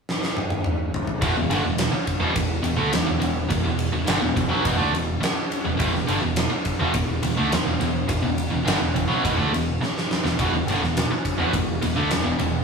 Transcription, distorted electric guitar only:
1.22 E2 B2
1.37 E2 B2
1.50 G2 D3
1.64 E2 B2
1.92 muted distorted electric guitar stroke
2.20 E2 B2
2.34 E2 B2
2.63 E2 B2
2.76 D3 A3
2.91 E2 B2
3.06 E2 B2
3.19 E2 B2
3.49 E2 B2
3.63 E2 B2
3.93 E2 B2
4.06 G2 D3
4.21 E2 B2
4.36 E2 B2
4.49 B2 F#3
4.63 E2 B2
4.78 D3 A3
4.92 E2 B2
5.21 muted distorted electric guitar stroke
5.65 E2 B2
5.77 E2 B2
5.93 E2 B2
6.07 G2 D3
6.21 E2 B2
6.50 muted distorted electric guitar stroke
6.80 E2 B2
6.94 E2 B2
7.23 E2 B2
7.37 D3 A3
7.52 E2 B2
7.65 E2 B2
7.80 E2 B2
8.08 E2 B2
8.22 E2 B2
8.51 E2 B2
8.65 G2 D3
8.79 E2 B2
8.94 E2 B2
9.08 B2 F#3
9.23 E2 B2
9.37 D3 A3
9.52 E2 B2
9.82 muted distorted electric guitar stroke
10.24 E2 B2
10.39 E2 B2
10.54 E2 B2
10.69 G2 D3
10.83 E2 B2
11.11 muted distorted electric guitar stroke
11.38 E2 B2
11.55 E2 B2
11.82 E2 B2
11.96 D3 A3
12.10 E2 B2
12.24 E2 B2
12.39 E2 B2

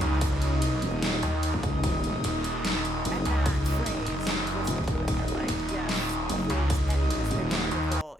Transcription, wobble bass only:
0.82 D#1
1.54 C#2
1.84 D#1
3.05 F#1
4.67 D#1
4.88 E1
5.08 D#1
6.29 F#1
7.31 D#1

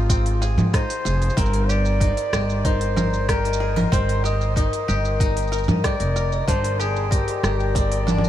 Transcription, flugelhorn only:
Already playing: F4
0.74 C5
1.38 A#4
1.69 D5
2.65 C5
3.29 A#4
3.93 C5
4.25 D#5
4.57 D#5
5.85 D5
6.48 C5
6.80 G#4
7.12 G4
7.76 D5

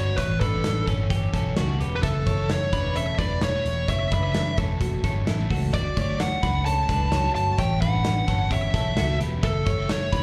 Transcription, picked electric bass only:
Already playing: G1
0.17 A1
0.41 A1
0.87 G1
1.33 B1
1.57 C#2
1.80 E1
2.03 F#1
2.27 F#1
2.73 E1
3.19 E1
3.66 E1
3.88 F#1
4.12 F#1
4.58 E1
5.04 G1
5.28 A1
5.50 C#2
5.73 D2
5.97 D2
6.43 C#2
6.89 C#2
7.35 G1
7.58 A1
7.82 A1
8.28 G1
8.74 B1
8.97 C#2
9.20 E1
9.43 F#1
9.67 F#1
10.13 E1

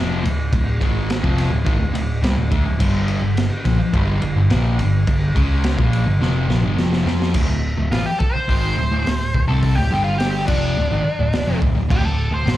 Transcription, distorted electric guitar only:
Already playing: F2 C3 F3
0.24 D2 A2
0.53 D2 A2
0.80 G#2 D#3 G#3
1.23 F2 C3 F3
1.51 D2 A2
1.64 G#2 D#3
1.79 D2 A2
1.94 D2 A2
2.22 C3 G3
2.37 D2 A2
2.51 D3 A3
2.65 D2 A2
2.79 G2 D3 G3
3.21 G2 D3
3.64 A#2 F3
3.79 muted distorted electric guitar stroke
3.93 G2 D3 G3
4.21 G2 D3
4.37 G2 D3
4.50 A#2 F3 A#3
4.80 G2 D3
5.07 G2 D3
5.35 C#3 G#3 C#4
5.77 A#2 F3 A#3
6.06 G2 D3
6.20 F2 C3 F3
6.49 A#2 F3
6.63 G2 D3
6.77 F2 C3 F3
7.05 F3 C4 F4
7.34 D2 A2
7.49 D2 A2
7.78 D2 A2
7.92 A2 E3
8.07 muted distorted electric guitar stroke
8.20 muted distorted electric guitar stroke
8.35 muted distorted electric guitar stroke
8.48 G#2 D#3 G#3
8.78 D2 A2
8.91 D2 A2
9.05 D2 A2
9.35 D2 A2
9.48 C3 G3 C4
9.77 D2 A2
9.91 G2 D3 G3
10.47 F2 C3 F3
10.77 D2 A2
10.90 G#2 D#3
11.05 muted distorted electric guitar stroke
11.19 D2 A2
11.34 D2 A2
11.47 F2 C3
11.62 D2 A2
11.75 D2 A2
11.89 D2 A2
12.03 D2 A2
12.31 D2 A2
12.46 A2 E3

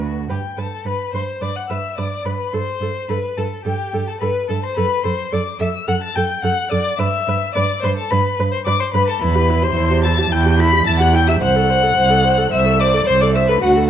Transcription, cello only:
Already playing: D2
0.30 G2
0.58 G2
0.85 G2
1.13 G2
1.41 G2
1.70 G2
1.98 G2
2.25 G2
2.54 G2
2.81 G2
3.09 G2
3.38 G2
3.66 G2
3.94 G2
4.22 G2
4.50 G2
4.78 F#2
5.05 F#2
5.33 F#2
5.60 F#2
5.88 F#2
6.16 F#2
6.44 F#2
6.72 F#2
6.99 G2
7.28 G2
7.56 G2
7.84 G2
8.12 G2
8.39 G2
8.67 G2
8.94 G2
9.22 E2
9.77 E2
10.32 E2
10.87 E2
11.42 C2
11.98 C2
12.53 C2
13.08 C2
13.63 D2

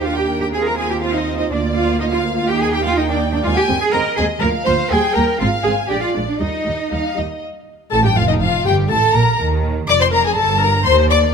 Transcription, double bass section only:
Already playing: D#2
1.52 D2
2.48 D#2
3.46 D#2
3.70 D#2
3.94 D#2
4.19 D#2
4.42 D2
4.67 D2
4.91 D#2
5.16 D#2
5.41 G#1
5.66 G#1
5.92 A#1
6.17 A#1
6.41 D#2
6.67 D#2
6.93 D#2
7.19 D#2
7.93 A1
8.16 F1
8.41 F1
8.66 G1
8.90 A1
9.15 A#1
9.40 D#2
9.89 F1
10.37 G1
10.87 D#2

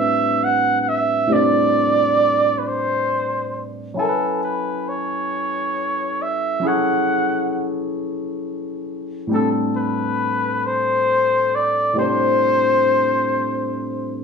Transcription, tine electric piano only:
Already playing: A2 G3 C4 D4 B4
1.27 A2 G3
1.31 C4 D4
1.36 D5
3.94 F#3 C#4 E4
3.99 A4 A#4 G#5
4.09 B4
6.60 F#3 C#4 E4
6.65 G#4 A4 C#5
9.27 A2 G3
9.31 C4 D4
9.36 A4
11.93 A2 G3
11.98 C4 D4 C5

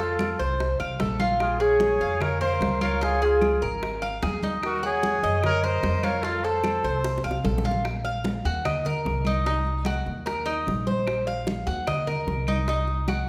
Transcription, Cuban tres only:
0.00 A4
0.39 C5
0.80 F5
1.00 A4
1.20 F4
1.60 G#4
2.01 F5
2.41 A#4
2.81 F4
3.01 F4
3.22 G#4
3.62 A#4
4.02 F5
4.23 G#4
4.43 D#4
4.83 F#4
5.24 D#5
5.64 A#4
6.04 F4
6.25 F4
6.44 A4
6.84 C5
7.24 F5
7.45 A4
7.65 F4
8.05 F5
8.45 F#4
8.65 D#5
8.86 A#4
9.27 D#4
9.46 D#4
9.86 F#4
10.26 A#4
10.46 D#4
10.87 C5
11.27 F5
11.67 F#4
11.87 D#5
12.07 A#4
12.48 D#4
12.69 D#4
13.08 F#4

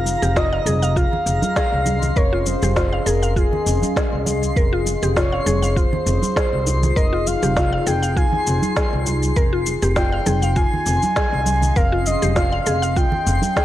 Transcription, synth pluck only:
0.22 G4
0.36 F4
0.53 F5
0.66 G#4
0.82 F5
0.96 F4
1.57 G#4
2.17 A#4
2.33 F4
2.63 G4
2.76 F4
2.93 F5
3.06 G#4
3.23 F5
3.36 F4
3.97 G#4
4.57 A#4
4.73 F4
5.03 G4
5.16 F4
5.32 F5
5.46 G#4
5.62 F5
5.76 F4
6.36 G#4
6.96 A#4
7.13 F4
7.43 G4
7.57 F4
7.73 F5
7.87 G#4
8.03 F5
8.17 F4
8.77 G#4
9.36 A#4
9.53 F4
9.82 G4
9.96 F4
10.12 F5
10.26 G#4
10.42 F5
10.56 F4
11.16 G#4
11.76 A#4
11.92 F4
12.22 G4
12.36 F4
12.53 F5
12.66 G#4
12.82 F5
12.96 F4
13.57 G#4

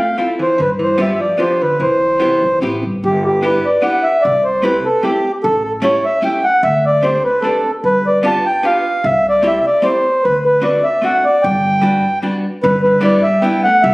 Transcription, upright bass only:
0.60 G2
1.80 C2
2.42 B1
2.61 A1
2.83 G1
3.04 G1
4.25 C2
5.44 A1
6.63 D2
7.84 G1
9.04 C2
10.25 D2
11.44 G1
12.64 G1
13.84 C2

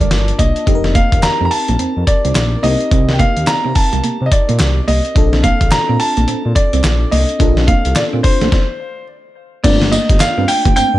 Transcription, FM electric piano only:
Already playing: A#3 D4 F4 A5
0.66 C4 D#4 G4 A4
0.75 A#4
2.63 C4 D#4 G4 A#4
5.15 C4 D4 F4 A4
7.39 C4 D4 F4 A4
9.64 A3 A#3 D4 F4

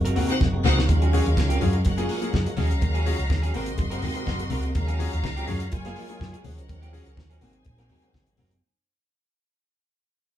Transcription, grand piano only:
0.16 A#3 C4 F#4
0.41 C4 F#4
0.54 G#2 D#3
0.65 A#3 C4 F#4
0.90 D#3 A#3
1.13 C#4 F4 F#4 G#4
1.26 F#4 G#4
1.61 C#4 F4 F#4 G#4
1.97 A#3 F4 G#4
2.09 F#3
2.22 A#3 F4 G#4
2.33 F4 G#4
2.46 F#3
2.57 F#4 G#4
2.82 D#3 A#3
3.06 C#4 F4 F#4 G#4
3.20 F#4 G#4
3.55 C4 F#4 A#4
3.91 C4 F#4 A#4
4.03 G#2 D#3
4.15 C4 F#4 A#4
4.27 F#4 A#4
4.40 G#2 D#3
4.51 F#4 A#4
4.76 D#3 A#3
4.99 C#4 F4 F#4 G#4
5.12 F#4 G#4
5.47 C#4 F4 F#4 G#4
5.85 A#3 F4 G#4
5.97 F#3
6.09 A#3 F4 G#4
6.20 F4 G#4
6.34 F#3
6.44 F#4 G#4
6.68 D#3 A#3
6.93 C#4 F4 F#4 G#4
7.06 F#4 G#4
7.41 A#3 C4 F#4
7.78 A#3 C4 F#4
7.90 G#2 D#3
8.02 A#3 C4 F#4
8.14 C4 F#4
8.27 G#2 D#3
8.38 C4 F#4

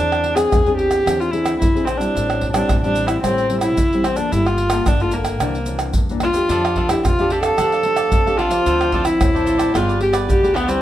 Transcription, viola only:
Already playing: D4
0.36 G#4
0.77 G4
1.20 F4
1.31 E4
1.59 E4
1.85 C4
1.98 D4
2.53 D4
2.82 D4
3.07 E4
3.23 C4
3.61 E4
4.05 C4
4.16 D4
4.32 E4
4.46 F4
4.88 D4
5.01 F4
5.13 A#3
6.23 F4
6.89 E4
7.06 F4
7.32 G4
7.43 A4
8.38 F4
9.05 E4
9.76 F4
10.02 G4
10.30 G4
10.56 B3
10.68 C4

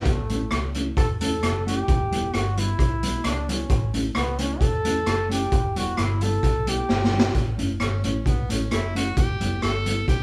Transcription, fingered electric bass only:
0.06 A1
0.52 C#2
0.97 E2
1.43 F#1
1.89 E1
2.34 G1
2.79 B1
3.25 C#2
3.70 A1
4.17 C#2
4.61 E2
5.07 F#1
5.52 E1
5.98 G1
6.44 B1
6.90 G1
7.35 A1
7.60 F#1
7.81 G1
8.05 A1
8.26 B1
8.51 A1
8.72 F#1
9.17 E1
9.42 F#1
9.63 G1
10.08 A1

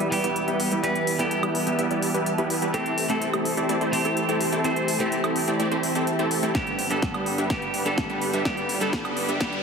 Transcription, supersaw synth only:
0.00 G3 B3 E4 G4 D5
0.24 G3 B3 E4 G4 B4
0.48 G3 B3 E4 G4 B4
0.72 G3 B3 E4 G4 B4
0.83 G3 B3 E4 G4 B4
1.19 G3 B3 E4 G4 A4
1.43 G3 B3 E4 G4 B4
1.67 G3 B3 E4 G4 E5
1.79 G3 B3 E4 G4 E5
1.91 G3 B3 E4 G4 D5
2.14 G3 B3 E4 G4 B4
2.38 G3 B3 E4 G4 B4
2.62 G3 B3 E4 G4 B4
2.74 A3 C4 E4 G4 A4
3.10 A3 C4 E4 G4 A4
3.33 A3 C4 E4 G4 A4
3.57 A3 C4 E4 G4 D5
3.69 A3 C4 E4 G4 D5
3.81 A3 C4 E4 G4 C5
4.05 A3 C4 E4 G4 A4
4.29 A3 C4 E4 G4 A4
4.52 A3 C4 E4 G4 A4
4.64 A3 C4 E4 G4 A4
5.00 A3 C4 E4 G4 A4
5.24 A3 C4 E4 G4 A4
5.48 A3 C4 E4 G4 D5
5.60 A3 C4 E4 G4 D5
5.71 A3 C4 E4 G4 C5
5.95 A3 C4 E4 G4 A4
6.19 A3 C4 E4 G4 A4
6.43 A3 C4 E4 G4 A4
6.91 G3 B3 D4 G4 A4
7.14 G3 B3 D4 G4 B4
7.38 G3 B3 D4 G4 E5
7.50 G3 B3 D4 G4 B4
7.86 G3 B3 D4 G4 A4
8.10 G3 B3 D4 G4 B4
8.33 G3 B3 D4 G4 E5
8.45 G3 B3 D4 G4
8.81 G3 B3 D4 G4 A4
9.05 G3 B3 D4 G4 B4
9.29 G3 B3 D4 G4 E5
9.41 G3 B3 D4 G4 B4

